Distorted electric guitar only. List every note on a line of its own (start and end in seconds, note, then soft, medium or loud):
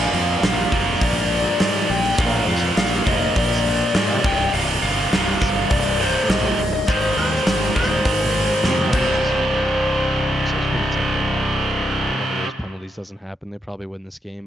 0.00 0.74 A#2 medium
0.00 0.73 F3 loud
0.00 0.72 A#3 loud
0.72 1.59 A#2 medium
0.72 1.59 F3 loud
0.72 1.59 A#3 loud
1.61 2.17 A#2 medium
1.61 2.18 F3 medium
1.61 2.18 A#3 medium
2.19 3.05 A#2 loud
2.19 3.06 F3 loud
2.19 3.05 A#3 loud
3.07 3.94 A#2 medium
3.07 3.94 F3 medium
3.07 3.93 A#3 medium
3.95 4.22 A#2 medium
3.95 4.23 F3 medium
3.95 4.24 A#3 loud
4.24 5.10 C2 medium
4.24 5.11 G2 loud
4.24 5.11 C3 loud
5.11 5.98 C2 medium
5.11 5.99 G2 medium
5.11 5.98 C3 loud
5.99 6.58 C2 medium
5.99 6.57 G2 medium
5.99 6.57 C3 loud
6.87 7.74 G#2 loud
6.87 7.75 D#3 loud
6.87 7.74 G#3 loud
7.75 8.63 G#2 medium
7.75 8.63 D#3 medium
7.75 8.62 G#3 medium
8.64 8.92 G#2 medium
8.64 8.94 D#3 medium
8.64 8.94 G#3 medium
8.92 12.42 C2 loud
8.92 12.45 G2 loud
8.96 12.46 C3 loud